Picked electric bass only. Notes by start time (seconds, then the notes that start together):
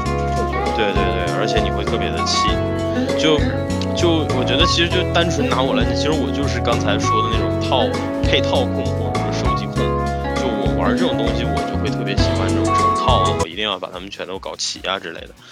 0.05 C#2
0.96 C#2
1.26 C#3
1.57 C#2
1.87 D#2
2.17 F2
2.48 F#1
3.38 F#1
3.69 F#2
3.99 F#1
4.29 A1
4.60 E1
4.90 E1
5.81 E1
6.12 E2
6.42 E1
6.73 F#1
7.03 G#1
7.33 F#1
8.24 F#1
8.54 F#2
8.85 F#1
9.15 A1
9.45 C#2
9.76 C#2
10.66 C#2
11.13 C#3
11.27 C#2
11.44 D#2
11.57 muted picked electric bass stroke
11.74 F2
11.87 C#3
12.18 F#1
13.08 F#1
13.39 F#2